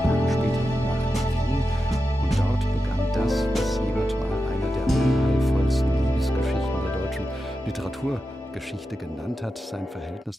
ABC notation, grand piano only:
X:1
M:4/4
L:1/16
Q:"Swing" 1/4=45
K:C
V:1 name="Grand piano"
e2 z8 d c B A G E | z4 [GBdgbd'g']12 |]
V:2 name="Grand piano"
[E,G,A,D]8- [E,G,A,D]2 [B,,A,E]6 | [C,G,A,DE]16 |]